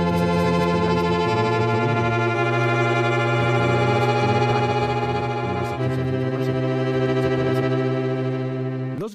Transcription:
Already playing: cello F2, viola F4, violin A4 C5
1.27 cello A#2, violin D5
2.34 cello B2, violin G#4
5.79 cello C3, viola E4, violin G4 C5

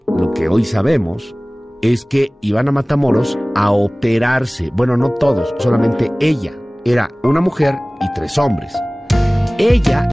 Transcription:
0.08 upright piano G#3 B3
0.12 upright piano D#4 F#4
0.16 upright piano A#4
3.08 upright piano G3 C4 D4
3.14 upright piano D#4 A#4
5.00 upright piano F4 A#4
5.22 upright piano A4 D5
5.37 upright piano A#4 D#5
5.60 upright piano G4 C5
5.71 upright piano G#3 C4 C#4
5.77 upright piano F4 A#4
7.24 upright piano C6
7.62 upright piano G#5
8.01 upright piano G5
8.37 upright piano F5
8.74 upright piano F5
9.10 fingered electric bass G1, upright piano F3 A3 A#3 F4, kick, closed hi-hat, crash
9.47 closed hi-hat
9.70 kick
9.85 fingered electric bass A#1, upright piano F4, snare, closed hi-hat

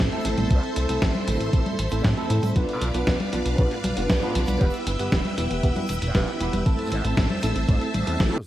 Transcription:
Already playing: string machine A4 C5 E5 C6
0.12 tine electric piano A3 C4 E4 A4, closed hi-hat
0.25 analog synth bass A1, closed hi-hat
0.38 analog synth bass A1, closed hi-hat, high conga
0.51 analog synth bass C2, tine electric piano A3 C4 E4 A4, kick, closed hi-hat
0.63 closed hi-hat
0.76 analog synth bass C2, closed hi-hat
0.89 analog synth bass C2, tine electric piano A3 C4 E4 A4, closed hi-hat
1.02 analog synth bass A1, kick, snare, closed hi-hat
1.15 closed hi-hat, high conga
1.28 analog synth bass A1, tine electric piano A3 C4 E4 A4, closed hi-hat
1.40 analog synth bass A1, closed hi-hat
1.53 analog synth bass A1, tine electric piano A3 C4 E4 A4, kick, closed hi-hat
1.66 closed hi-hat, high conga
1.79 analog synth bass A1, closed hi-hat
1.92 analog synth bass A1, tine electric piano A3 C4 E4 A4, closed hi-hat
2.05 analog synth bass A2, kick, snare, closed hi-hat
2.17 tine electric piano A3 C4 E4 A4, closed hi-hat
2.30 analog synth bass A2, closed hi-hat
2.43 analog synth bass A2, closed hi-hat, high conga
2.56 analog synth bass B1, tine electric piano B3 D4 F4 B4, string machine B4 D5 F5 D6, kick, closed hi-hat
2.69 closed hi-hat
2.81 analog synth bass B1, closed hi-hat
2.94 analog synth bass B1, tine electric piano B3 D4 F4 B4, closed hi-hat
3.07 analog synth bass B1, kick, snare, closed hi-hat
3.20 closed hi-hat, high conga
3.33 analog synth bass B1, tine electric piano B3 D4 F4 B4, closed hi-hat
3.46 analog synth bass B1, closed hi-hat
3.58 analog synth bass B1, tine electric piano B3 D4 F4 B4, kick, closed hi-hat
3.71 closed hi-hat
3.84 analog synth bass B1, closed hi-hat, high conga
3.97 analog synth bass F1, tine electric piano B3 D4 F4 B4, closed hi-hat
4.10 analog synth bass B1, kick, snare, closed hi-hat
4.22 tine electric piano B3 D4 F4 B4, closed hi-hat
4.35 analog synth bass B1, closed hi-hat
4.48 analog synth bass B1, closed hi-hat, high conga
4.61 analog synth bass E1, tine electric piano B3 E4 G4 B4, string machine E5 G5 E6, kick, closed hi-hat
4.74 closed hi-hat
4.87 analog synth bass G1, closed hi-hat
4.99 analog synth bass G1, tine electric piano B3 E4 G4 B4, closed hi-hat
5.12 analog synth bass E1, kick, snare, closed hi-hat
5.25 closed hi-hat, high conga
5.38 analog synth bass E1, tine electric piano B3 E4 G4 B4, closed hi-hat
5.51 analog synth bass E1, closed hi-hat
5.63 analog synth bass E1, tine electric piano B3 E4 G4 B4, kick, closed hi-hat
5.76 closed hi-hat, high conga
5.89 analog synth bass E1, closed hi-hat
6.02 analog synth bass E1, closed hi-hat
6.15 analog synth bass E1, tine electric piano B3 E4 G4 B4, kick, snare, closed hi-hat
6.28 closed hi-hat
6.40 analog synth bass E1, tine electric piano B3 E4 G4 B4, closed hi-hat
6.53 analog synth bass E1, closed hi-hat, high conga
6.66 analog synth bass A1, tine electric piano A3 C4 E4 A4, string machine C5 E5 A5 E6, kick, closed hi-hat
6.79 closed hi-hat
6.92 analog synth bass A1, closed hi-hat
7.04 analog synth bass A1, tine electric piano A3 C4 E4 A4, closed hi-hat
7.17 analog synth bass A1, kick, snare, closed hi-hat
7.30 closed hi-hat, high conga
7.43 analog synth bass A1, tine electric piano A3 C4 E4 A4, closed hi-hat
7.56 analog synth bass A1, closed hi-hat
7.69 analog synth bass A1, tine electric piano A3 C4 E4 A4, kick, closed hi-hat
7.81 closed hi-hat
7.94 analog synth bass A1, closed hi-hat, high conga
8.07 analog synth bass E2, tine electric piano A3 C4 E4 A4, closed hi-hat
8.20 analog synth bass A1, kick, snare, closed hi-hat
8.33 tine electric piano A3 C4 E4 A4, closed hi-hat

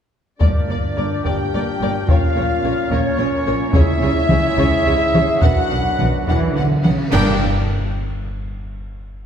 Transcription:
0.39 double bass section G1, cello section G2, timpani G2, trombone section A#2 D4, viola section A#3 A#4, woodwind section A#3 D4 G4 A#4, french horn section D4, violin section D5, trumpet section D5, taiko
0.68 double bass section G1, cello section G2, viola section A#3 A#4, violin section D5
0.96 double bass section G1, cello section G2, viola section A#3 A#4, violin section D5
1.24 double bass section G1, cello section G2, viola section A#3 A#4, french horn section G4, violin section D5 G5, trumpet section G5, taiko
1.54 double bass section G1, cello section G2, viola section A#3 A#4, violin section D5
1.81 double bass section G1, cello section G2, viola section A#3 A#4, violin section D5
2.07 double bass section A#1, cello section A#2, woodwind section C#4 F4, trombone section C#4, viola section C#4 A#4, french horn section F4, violin section C#5 F5, trumpet section F5, taiko
2.36 double bass section A#1, cello section A#2, viola section C#4 A#4, violin section C#5
2.63 double bass section A#1, cello section A#2, viola section C#4 A#4, violin section C#5
2.90 double bass section A#1, cello section A#2, french horn section C#4, viola section C#4 A#4, violin section C#5, trumpet section C#5, taiko
3.18 double bass section A#1, cello section A#2, viola section C#4 A#4, violin section C#5
3.46 double bass section A#1, cello section A#2, viola section C#4 A#4, violin section C#5
3.72 double bass section C#2, cello section C#3, woodwind section G#3 G#4 C#5, viola section C#4 G#4, french horn section E4, violin section C#5 E5, trumpet section E5, taiko
4.02 double bass section C#2, cello section C#3, viola section C#4 G#4, violin section C#5
4.29 double bass section C#2, cello section C#3, viola section C#4 G#4, violin section C#5, taiko mid
4.57 double bass section C#2, trombone section G#2, cello section C#3, viola section C#4 G#4, violin section C#5, taiko
4.86 double bass section C#2, cello section C#3, viola section C#4 G#4, violin section C#5
5.14 double bass section C#2, cello section C#3, viola section C#4 G#4, violin section C#5, taiko mid
5.41 double bass section B1, trombone section F#2 D4, cello section B2, woodwind section B3 D4 F#4 B4, viola section D4 B4, french horn section F#4, violin section F#5, trumpet section F#5, taiko
5.70 double bass section B1, cello section B2, viola section D4 B4, violin section F#5
5.99 double bass section B1, cello section B2, viola section D4 B4, violin section F#5, taiko mid
6.27 double bass section B1, cello section E3, viola section D4 B4, violin section F#5, taiko
6.55 double bass section B1, cello section D3, viola section D4 B4, violin section F#5
6.84 double bass section B1, cello section C#3, viola section D4 B4, violin section F#5, taiko mid
7.12 double bass section G1, timpani G2, trombone section G2 A#3, cello section G2, woodwind section A#3 D4 G4 D5, viola section D4 A#4, trumpet section D4, french horn section G4, violin section G5, concert bass drum, taiko low, crash

